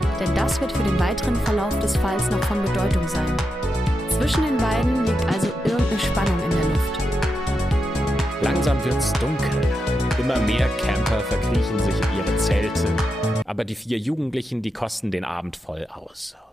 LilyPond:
<<
  \new Staff \with { instrumentName = "Analog synth pad" } { \time 4/4 \key cis \minor \tempo 4 = 125 << { cis'''1 | dis'''1 | e'''1 | cis'''1~ |
cis'''1 | dis'''1 | cis'''1 | } \\ { <gis' cis'' e''>1 | <b' dis'' fis''>1 | <cis'' e'' a''>1 | <a' cis'' fis''>1 |
<gis' cis'' e''>1 | <b' dis'' fis''>1 | <e' a' cis''>1 | } >> }
  \new Staff \with { instrumentName = "Analog polysynth" } { \time 4/4 \key cis \minor e'4. gis'2 e'8 | fis'8. cis''8. b'8 b'4. a'8~ | a'4 a'8 gis'8 a'8 b'8 r4 | cis''4. a'8 a'8 gis'8 fis'4 |
gis'4 gis'2 gis'4 | b'4 dis''4 cis''4 b'4 | a'2. dis''4 | }
  \new Staff \with { instrumentName = "Electric grand piano" } { \time 4/4 \key cis \minor <e gis cis' gis'>4. <e gis cis' gis'>2~ <e gis cis' gis'>8 | <fis b dis' b'>4. <fis b dis' b'>2~ <fis b dis' b'>8 | <e a cis' a'>4. <e a cis' a'>4. r4 | <fis a cis' a'>4. <fis a cis' a'>2~ <fis a cis' a'>8 |
<e gis cis' gis'>4. <e gis cis' gis'>2~ <e gis cis' gis'>8 | <fis b dis' b'>4. <fis b dis' b'>2~ <fis b dis' b'>8 | <e a cis' a'>4. <e a cis' a'>2~ <e a cis' a'>8 | }
  \new Staff \with { instrumentName = "Analog synth bass" } { \clef bass \time 4/4 \key cis \minor r8 cis,16 cis,16 r8 cis,16 cis,16 r8 gis,,16 gis,,16 r8 cis,16 cis,16 | r8 b,,16 b,,16 r8 b,,16 b,,16 r8 b,,16 b,,16 r8 fis,,16 b,,16 | r8 a,,16 a,,16 r8 a,,16 a,,16 r8 e,16 e,16 r4 | r8 fis,,16 fis,,16 r8 fis,,16 fis,,16 r8 fis,,16 fis,,16 r8 cis,16 fis,,16 |
r8 cis,16 cis,16 r8 cis,16 cis,16 r8 cis,16 gis,,16 r8 cis,16 cis,16 | r8 b,,16 b,,16 r8 b,,16 b,,16 r8 b,,16 b,,16 r8 fis,,16 b,,16 | r8 a,,16 a,,16 r8 a,,16 a,,16 r8 e,16 e,16 r8 a,16 a,16 | }
  \new DrumStaff \with { instrumentName = "Drums" } \drummode { \time 4/4 <hh bd>16 hh16 hh16 hh16 <hc hh bd>16 hh16 hh16 hh16 <hh bd>16 hh16 hh16 hh16 <hc hh bd>16 hh16 hh16 hh16 | <hh bd>16 hh16 hh16 hh16 <hc hh bd>16 hh16 hh16 hh16 <hh bd>16 hh16 hh16 hh16 <hc hh bd>16 hh16 hh16 hh16 | <hh bd>16 hh16 hh16 <hh bd>16 <hc hh bd>16 hh16 hh16 hh16 <hh bd>16 hh16 hh16 hh16 sn16 sn8 sn16 | <cymc hh bd>16 hh16 hh16 hh16 <hc hh bd>16 hh16 hh16 hh16 <hh bd>16 hh16 hh16 hh16 <hc hh bd>16 hh16 hh16 hh16 |
<hh bd>16 hh16 hh16 hh16 <hc hh bd>16 hh16 hh16 hh16 <hh bd>16 hh16 hh16 hh16 <hc hh bd>16 hh16 hh16 hh16 | <hh bd>16 hh16 hh16 hh16 <hc hh bd>16 hh16 hh16 hh16 <hh bd>16 hh16 hh16 hh16 <hc hh bd>16 hh16 hh16 hh16 | <hh bd>16 hh16 hh16 hh16 <hc hh bd>16 hh16 hh16 hh16 <hh bd>16 hh16 hh16 hh16 <hc hh bd>16 hh16 hh16 hh16 | }
>>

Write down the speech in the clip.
Denn das wird für den weiteren Verlauf des Falls noch von Bedeutung sein. Zwischen den beiden liegt also irgendeine Spannung in der Luft. Langsam wird's dunkel. Immer mehr Camper verkriechen sich in ihre Zelte, aber die vier Jugendlichen, die kosten den Abend voll aus.